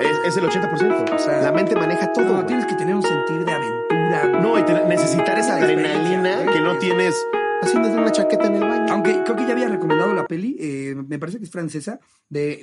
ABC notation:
X:1
M:4/4
L:1/16
Q:1/4=140
K:Gbmix
V:1 name="Harp"
B4 A3 G F2 E4 F2 | A4 G3 A4- A B4 | B4 A3 G F2 E4 F2 | A4 G3 A4- A B4 |
B4 A3 G F2 E4 F2 | A4 G3 A4- A B4 |]